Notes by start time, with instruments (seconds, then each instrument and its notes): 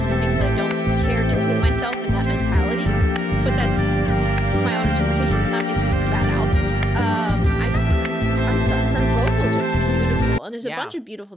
Already playing: fretless electric bass E1, string section G4 C5 E5
0.08 tine electric piano E3 A3 C4 G4, muted trumpet A4, string section G5, open hi-hat, shaker
0.26 shaker
0.39 fretless electric bass A1, muted trumpet G4, shaker
0.54 tine electric piano E3 A3 C4 G4, muted trumpet G4, open hi-hat, shaker
0.71 finger snap, open hi-hat, shaker
0.86 fretless electric bass A1, shaker
1.01 muted trumpet A4, kick, shaker
1.16 tine electric piano E3 A3 C4 G4, open hi-hat, shaker
1.31 fretless electric bass A2, muted trumpet G4, open hi-hat, shaker
1.61 fretless electric bass A1, tine electric piano E3 A3 C4 G4, kick, shaker
1.78 open hi-hat, shaker
1.93 finger snap, open hi-hat, shaker
2.07 fretless electric bass A1, tine electric piano E3 A3 C4 G4
2.24 muted trumpet C5, shaker
2.39 fretless electric bass A1, open hi-hat, shaker
2.53 tine electric piano F3 A#3 D4 G4, muted trumpet A#4, string section D5 F5 G5, kick, open hi-hat, shaker
2.70 shaker
2.85 fretless electric bass G1, muted trumpet A4, shaker
3.00 tine electric piano F3 A#3 D4 G4, kick, open hi-hat, shaker
3.16 muted trumpet A#4, finger snap, open hi-hat, shaker
3.31 fretless electric bass G1, shaker
3.46 muted trumpet C5, shaker
3.60 tine electric piano F3 A#3 D4 G4, open hi-hat, shaker
3.77 fretless electric bass G1, muted trumpet D5, open hi-hat, shaker
4.06 fretless electric bass G1, tine electric piano F3 A#3 D4 G4, shaker
4.10 muted trumpet A#4
4.24 open hi-hat, shaker
4.38 finger snap, open hi-hat, shaker
4.52 fretless electric bass G2, tine electric piano F3 A#3 D4 G4
4.69 muted trumpet C5, shaker
4.84 fretless electric bass D2, open hi-hat, shaker
4.98 tine electric piano F3 A#3 D4 G4, muted trumpet A#4, open hi-hat, shaker
5.15 shaker
5.29 fretless electric bass G1, muted trumpet A4, shaker
5.44 tine electric piano F3 A#3 D4 G4, open hi-hat, shaker
5.60 muted trumpet A#4, finger snap, open hi-hat, shaker
5.75 fretless electric bass G1, shaker
5.91 muted trumpet C5, kick, shaker
6.05 tine electric piano F3 A#3 D4 G4, open hi-hat, shaker
6.21 fretless electric bass G1, muted trumpet D5, open hi-hat, shaker
6.50 fretless electric bass G1, tine electric piano F3 A#3 D4 G4, kick, shaker
6.55 muted trumpet A#4
6.68 open hi-hat, shaker
6.83 finger snap, open hi-hat, shaker
6.97 fretless electric bass G2, tine electric piano F3 A#3 D4 G4
7.14 shaker
7.29 fretless electric bass A1, open hi-hat, shaker
7.42 tine electric piano E3 A3 C4 G4, muted trumpet G4, string section C5 E5 A5, kick, open hi-hat, shaker
7.60 shaker
7.74 fretless electric bass A1, muted trumpet E5, shaker
7.88 tine electric piano E3 A3 C4 G4, kick, open hi-hat, shaker
8.05 finger snap, open hi-hat, shaker
8.21 fretless electric bass A1, shaker
8.36 muted trumpet C5, shaker
8.50 tine electric piano E3 A3 C4 G4, open hi-hat, shaker
8.66 fretless electric bass A1, muted trumpet C5, open hi-hat, shaker
8.95 fretless electric bass A1, tine electric piano E3 A3 C4 G4, muted trumpet G4, shaker
9.13 open hi-hat, shaker
9.27 muted trumpet A4, finger snap, open hi-hat, shaker
9.42 fretless electric bass A2, tine electric piano E3 A3 C4 G4
9.58 muted trumpet C5, shaker
9.74 fretless electric bass E1, open hi-hat, shaker
9.87 tine electric piano E3 A3 C4 G4, string section D5, open hi-hat, shaker
10.05 shaker
10.19 fretless electric bass A1, muted trumpet A#4, shaker
10.34 tine electric piano E3 A3, open hi-hat